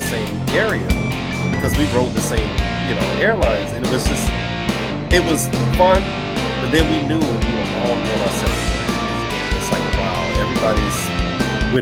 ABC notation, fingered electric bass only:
X:1
M:4/4
L:1/8
Q:1/4=143
K:Flyd
V:1 name="Fingered electric bass" clef=bass
F,,, F,,, F,,, F,,, A,,, F,,, F,,, F,,, | G,,, G,,, G,,, F,,, _B,,,2 C,, G,,, | G,,, G,,, G,,, F,,, _B,,,2 C,, G,,, | F,,, F,,, F,,, D,, G,,,2 C,,2 |
F,,, F,,, F,,, D,, G,,,2 C,,2 | _B,,, B,,, B,,, B,,, G,,, G,,, G,,, F,,, | F,,, F,,, F,,, C,, F,,2 C,, A,,, |]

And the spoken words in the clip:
same area because we rode the same, you know, airlines, and it was just, it was fun. But then we knew we were all going our separate directions. Yeah, and it's like, wow, everybody's we're